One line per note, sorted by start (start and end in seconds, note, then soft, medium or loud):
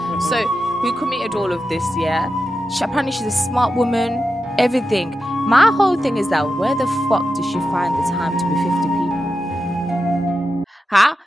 0.00 1.34 A#1 soft
0.00 0.12 F2 soft
0.00 0.91 C4 soft
0.00 0.50 F4 soft
0.00 1.28 C#6 medium
0.13 1.34 F2 soft
0.52 1.34 F4 soft
0.92 1.34 C4 soft
1.29 2.86 B1 soft
1.29 2.48 B5 medium
1.69 3.25 F#2 soft
2.09 3.64 D#4 soft
2.47 4.03 A#3 soft
2.47 2.88 A#5 medium
2.86 4.47 B1 soft
2.86 3.68 G#5 medium
3.26 4.47 F#2 soft
3.66 4.47 D#4 soft
3.66 4.07 F#5 medium
4.04 4.47 A#3 soft
4.04 4.44 F5 medium
4.43 5.97 C#2 soft
4.43 5.23 G#5 medium
4.82 6.37 G#2 soft
5.20 6.75 C#4 soft
5.20 5.73 C#6 medium
5.59 7.13 G#3 soft
5.98 7.56 C#2 soft
5.98 7.50 C6 medium
6.38 7.56 G#2 soft
6.76 8.31 C#4 soft
7.14 8.69 G#3 soft
7.53 9.09 A#1 medium
7.53 9.12 A#5 medium
7.93 9.49 F2 soft
8.32 9.88 C#4 soft
8.71 10.26 G#3 soft
9.11 10.64 A#1 soft
9.11 9.91 G#5 medium
9.50 10.64 F2 soft
9.89 10.64 C#4 soft
9.89 10.28 F5 medium
10.27 10.64 G#3 soft